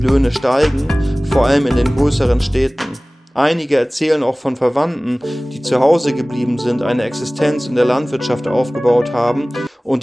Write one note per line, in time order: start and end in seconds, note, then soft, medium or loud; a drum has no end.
0.08 0.32 A1 medium
0.08 finger snap medium
0.08 kick loud
0.08 cross-stick loud
0.08 shaker medium
0.24 shaker loud
0.35 finger snap medium
0.35 cross-stick loud
0.35 shaker medium
0.51 shaker medium
0.63 0.86 F#1 medium
0.63 finger snap medium
0.63 cross-stick loud
0.63 clap loud
0.63 shaker soft
0.78 shaker medium
0.90 1.55 G1 loud
0.90 1.11 E3 loud
0.90 1.11 B3 medium
0.90 1.11 D4 medium
0.90 1.11 G4 loud
0.90 kick loud
0.90 shaker medium
1.04 shaker soft
1.16 shaker medium
1.31 1.51 E3 medium
1.31 1.51 B3 medium
1.31 1.51 D4 medium
1.31 1.51 G4 medium
1.31 finger snap loud
1.31 kick medium
1.31 cross-stick loud
1.31 shaker medium
1.44 shaker medium
1.60 shaker medium
1.70 1.94 F#1 loud
1.70 1.92 E3 medium
1.70 1.92 B3 medium
1.70 1.92 D4 medium
1.70 1.92 G4 medium
1.70 finger snap medium
1.70 kick medium
1.70 cross-stick medium
1.70 shaker medium
1.86 finger snap medium
1.86 cross-stick loud
1.86 mid tom loud
1.86 shaker loud
1.98 2.34 G1 loud
1.98 shaker medium
2.13 mid tom loud
2.13 shaker medium
2.25 kick medium
2.25 shaker medium
2.40 2.63 F#1 loud
2.40 shaker loud
2.52 shaker medium
2.67 shaker medium
2.79 clap loud
2.79 shaker soft
2.94 shaker medium
5.22 5.61 D3 medium
5.22 5.61 A3 medium
5.22 5.61 C#4 medium
5.22 5.61 F#4 loud
5.22 5.36 A4 medium
5.64 6.00 D3 medium
5.64 6.00 A3 medium
5.64 6.01 C#4 medium
5.64 6.01 F#4 medium
5.64 5.75 B4 medium
6.03 6.28 D3 medium
6.03 6.28 A3 medium
6.03 6.29 C#4 medium
6.03 6.29 F#4 medium
6.03 6.17 A4 medium
6.30 6.51 D3 medium
6.30 6.51 A3 medium
6.30 6.51 C#4 medium
6.30 6.52 F#4 loud
6.59 6.71 A4 medium
6.72 6.92 D3 medium
6.72 6.92 A3 medium
6.72 6.92 C#4 medium
6.72 6.92 F#4 medium
6.85 7.24 B4 medium
7.11 7.32 D3 medium
7.11 7.32 A3 medium
7.11 7.32 C#4 medium
7.11 7.33 F#4 medium
7.38 7.77 D3 medium
7.38 7.77 A3 medium
7.38 7.77 C#4 medium
7.38 7.77 F#4 loud
7.38 7.52 C#5 medium
7.80 8.16 D3 medium
7.80 8.17 A3 medium
7.80 8.17 C#4 medium
7.80 8.17 F#4 medium
7.80 7.91 C#5 medium
8.19 8.45 D3 medium
8.19 8.45 A3 medium
8.19 8.45 C#4 medium
8.19 8.45 F#4 medium
8.19 8.33 B4 medium
8.46 8.67 D3 medium
8.46 8.68 A3 medium
8.46 8.68 C#4 medium
8.46 8.68 F#4 medium
8.75 8.87 C#5 medium
8.88 9.08 D3 medium
8.88 9.08 A3 medium
8.88 9.08 C#4 medium
8.88 9.08 F#4 medium
9.02 9.41 D5 medium
9.27 9.48 D3 medium
9.27 9.49 A3 medium
9.27 9.49 C#4 medium
9.27 9.49 F#4 medium
9.54 9.67 E3 medium
9.54 9.67 B3 medium
9.54 9.67 D4 medium
9.54 9.67 G4 loud
9.54 9.67 B4 loud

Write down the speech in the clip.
Löhne steigen, vor allem in den größeren Städten. Einige erzählen auch von Verwandten, die zu Hause geblieben sind, eine Existenz in der Landwirtschaft aufgebaut haben und